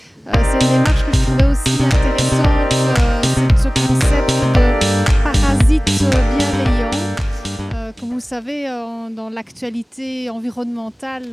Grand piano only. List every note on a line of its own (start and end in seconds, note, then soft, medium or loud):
0.33 1.89 C4 medium
0.33 1.89 D#4 medium
0.33 1.89 G4 medium
0.33 1.89 A#4 medium
0.33 1.90 D5 medium
1.92 2.42 C4 medium
1.92 2.42 D#4 medium
1.92 2.42 G4 medium
1.92 2.42 A#4 medium
1.92 2.42 D5 medium
2.44 3.99 C4 medium
2.44 3.99 D#4 medium
2.44 4.00 G4 medium
2.44 4.00 A#4 medium
2.44 4.00 D5 medium
4.02 4.52 C4 medium
4.02 4.52 D#4 medium
4.02 4.52 G4 medium
4.02 4.52 A#4 medium
4.02 4.52 D5 medium
4.54 6.10 A#3 medium
4.54 6.10 D4 medium
4.54 6.10 G4 medium
4.54 6.10 A4 medium
4.54 6.11 D5 medium
6.13 6.63 A#3 medium
6.13 6.63 D4 medium
6.13 6.63 G4 medium
6.13 6.63 A4 medium
6.13 6.63 D5 medium
6.65 8.08 A#3 medium
6.65 8.08 D4 medium
6.65 8.08 G4 medium
6.65 8.09 A4 medium
6.65 8.09 D5 medium
8.10 8.73 A#3 medium
8.10 8.73 D4 medium
8.10 8.73 G4 medium
8.10 8.74 A4 medium
8.10 8.74 D5 loud